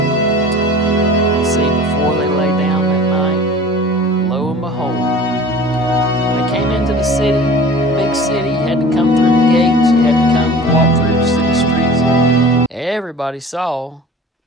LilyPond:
<<
  \new Staff \with { instrumentName = "Violin section" } { \time 6/8 \key b \major \tempo 4. = 58 r2. | r2. | r8 fis''4. fis''4 | dis''8 dis''4. dis''4 |
r8 fis''4. fis''4 | e''8 e''4. e''4 | }
  \new Staff \with { instrumentName = "Violin section" } { \time 6/8 \key b \major << { e''2. | cis''2~ cis''8 r8 | r8 fis'4. fis'4 | e'8 e'4. e'4 |
r8 fis'4. fis'4 | g'8 g'4. g'4 | } \\ { b'2.~ | b'2~ b'8 r8 | r2. | r2. |
r2. | r2. | } >> }
  \new Staff \with { instrumentName = "Harp" } { \time 6/8 \key b \major << { <e, b e' fis' gis'>2. | <fis, b fis' cis''>2.~ | <fis, b fis' cis''>2. | r2. |
r2. | r2. | } \\ { r2. | r2. | b,8 dis''8 fis'8 e'8 fis'8 b8 | cis8 dis''8 e'8 cis'8 e'8 gis8 |
dis'8 b'8 fis'8 e'8 fis'8 b8 | e8 b'8 g'8 fis''8 g'8 b8 | } >> }
  \new Staff \with { instrumentName = "Viola section" } { \time 6/8 \key b \major << { fis'2.~ | fis'2~ fis'8 r8 | r2. | r2. |
r2. | r2. | } \\ { gis2. | fis2~ fis8 r8 | r8 dis'4. dis'4 | cis'8 cis'4. cis'4 |
r8 b4. b4 | b8 b4. b4 | } >> }
  \new Staff \with { instrumentName = "Cello section" } { \clef bass \time 6/8 \key b \major e,2. | fis,2~ fis,8 r8 | b,4. b,4. | cis4. cis4. |
dis,4. dis,4. | e,4. e,4. | }
  \new Staff \with { instrumentName = "Double bass section" } { \clef bass \time 6/8 \key b \major r2. | r2. | b,,4. b,,4. | cis,4. cis,4. |
dis,4. dis,4. | e,,4. e,,4. | }
>>